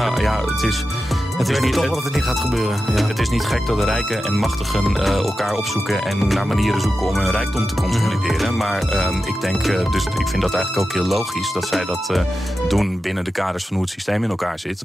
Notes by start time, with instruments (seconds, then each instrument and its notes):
Already playing: 808-style bass B2, analog synth pad D3 B3 A4, violin section B5, synth bell D6
0.07 cross-stick
0.17 808-style bass B1, kick, closed hi-hat
0.48 violin section D6, synth bell F#6, closed hi-hat
0.80 closed hi-hat
0.90 808-style bass B2, violin section D6, synth bell E6, closed hi-hat
1.01 808-style bass B1
1.11 808-style bass F#2, violin section B5, synth bell D6, kick, closed hi-hat
1.32 808-style bass F#3, closed hi-hat
1.47 808-style bass F#2
1.52 violin section C6
1.63 808-style bass F#2, kick, cross-stick, closed hi-hat
1.68 closed hi-hat
1.73 violin section D6, snare, clap, closed hi-hat
1.79 closed hi-hat
1.94 violin section D6, closed hi-hat
2.15 808-style bass A1, analog synth pad C3 A3 E4, violin section E6, kick, closed hi-hat
2.36 808-style bass E2, synth bell A5
2.46 808-style bass A1, closed hi-hat
2.57 violin section C6, closed hi-hat
2.78 violin section E6, closed hi-hat
2.88 808-style bass A2, kick
2.98 snare, clap, closed hi-hat
3.19 808-style bass A1, synth bell C6, violin section C6, kick
3.29 closed hi-hat
3.40 808-style bass A2, cross-stick
3.50 808-style bass A1, kick, closed hi-hat
3.82 violin section E6, synth bell E6, closed hi-hat
3.92 cross-stick
4.13 closed hi-hat
4.23 synth bell D6, violin section E6, closed hi-hat
4.44 808-style bass A1, synth bell C6, violin section D6, kick, closed hi-hat
4.65 violin section C6, closed hi-hat
4.86 808-style bass G1, kick
4.96 808-style bass A1, violin section E6, kick, cross-stick, closed hi-hat
5.07 synth bell B5, snare, clap, closed hi-hat
5.17 808-style bass A2
5.28 synth bell A5, closed hi-hat
5.48 analog synth pad B2 D4, violin section D6, closed hi-hat
5.69 synth bell B5
5.80 closed hi-hat
5.90 violin section B5, closed hi-hat
6.11 violin section D6, closed hi-hat
6.21 808-style bass B2, kick
6.32 snare, clap, closed hi-hat
6.42 808-style bass D3
6.53 808-style bass B2, violin section B5, synth bell D6, kick
6.63 closed hi-hat
6.74 cross-stick
6.84 808-style bass B1, kick, closed hi-hat
7.15 violin section D6, synth bell F#6, closed hi-hat
7.46 closed hi-hat
7.57 808-style bass B2, violin section D6, synth bell E6, closed hi-hat
7.67 808-style bass B1
7.78 808-style bass F#2, violin section B5, synth bell D6, kick, closed hi-hat
7.99 808-style bass F#3, closed hi-hat
8.14 808-style bass F#2
8.19 violin section C6
8.30 808-style bass F#2, kick, cross-stick, closed hi-hat
8.35 closed hi-hat
8.40 violin section D6, snare, clap, closed hi-hat
8.45 closed hi-hat
8.61 violin section D6, closed hi-hat
8.82 808-style bass A1, analog synth pad C3 E4, violin section E6, kick, closed hi-hat
9.03 808-style bass E2, synth bell A5
9.13 808-style bass A1, closed hi-hat
9.23 violin section C6, closed hi-hat
9.44 violin section E6, closed hi-hat
9.55 808-style bass A2, kick
9.65 snare, clap, closed hi-hat
9.86 808-style bass A1, synth bell C6, violin section C6, kick
9.96 closed hi-hat
10.07 808-style bass A2, cross-stick
10.17 808-style bass A1, kick, closed hi-hat
10.48 violin section E6, synth bell E6, closed hi-hat
10.59 cross-stick
10.80 closed hi-hat
10.90 synth bell D6, violin section E6, closed hi-hat
11.11 synth bell C6, violin section D6, closed hi-hat
11.31 violin section C6, closed hi-hat
11.63 violin section E6, cross-stick, closed hi-hat
11.73 synth bell B5, snare, clap, closed hi-hat
11.94 synth bell A5, closed hi-hat
12.15 808-style bass B1, violin section D5, kick, closed hi-hat, downlifter
12.46 closed hi-hat
12.56 violin section B4, closed hi-hat
12.78 violin section D5, closed hi-hat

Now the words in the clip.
Nou, ja, het is, Het is niet, toch wel dat het niet gaat gebeuren. Ja. het is niet gek dat de rijken en machtigen eh, elkaar opzoeken en naar manieren zoeken om hun rijkdom te consolideren. Maar ehm, ik denk, eh, dus ik vind dat eigenlijk ook heel logisch dat zij dat eh, doen binnen de kaders van hoe het systeem in elkaar zit.